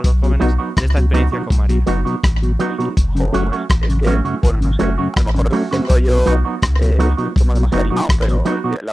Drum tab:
HH |xxx-xxx-xxxxxxxx|xxxxxxxxxxx-xxo-|xxx-xxxxxxx-xxx-|
SD |----r-------r---|----r-------r--r|----r-------r---|
BD |o---o---o---o---|o---o---o---o---|o---o---o---o---|